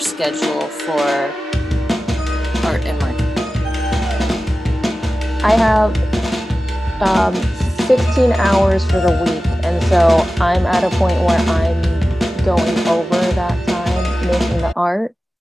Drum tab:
RD |x-x-x-x-x-x-----|x-x-x-x-x-x-x-x-|x-x-x-x-x-x-x-x-|x-x-x-x-x-x-x-x-|
SD |----o-----oo----|----o-o----oo---|----o-----oo-ooo|----o-o----oo---|
BD |o-oo--o---------|o-o----------o--|o-o---o---------|o-o----------o--|

RD |x-xxx-x-x---xx-x|x-x-x-x-x-x-x-x-|x-x-x-x-x-x-x-x-|x-x-x-x-x-xxx-x-|
SD |--ooo-------oo-o|----o-o----oo---|----o-----oo-ooo|----o-o---ooo---|
BD |o-----o---------|o-o----------o--|o-o---o---------|o-o----------o--|

RD |x-x-x-x-xxxx--xx|x-x-x-x-x-x-x-x-|
SD |----o---oooo--oo|----o-o----oo---|
BD |o-oo--o---------|o-o----------o--|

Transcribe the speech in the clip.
schedule for art and marketing? I have um, 16 hours for the week. And so I'm at a point where I'm going over that time making the art.